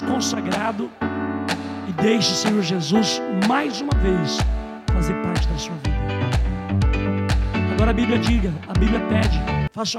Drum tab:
CP |--x---x-|--x---x-|--x---x-|--x---x-|
SD |--o---o-|--o---o-|--o---o-|--o---o-|
BD |--------|--------|o-o-o-o-|o-o-o-o-|

CP |--x---x-|
SD |--o---o-|
BD |o-o-o-o-|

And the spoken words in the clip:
consagrado e deixe o Senhor Jesus mais uma vez fazer parte da sua vida. Agora a Bíblia diga, a Bíblia pede, faça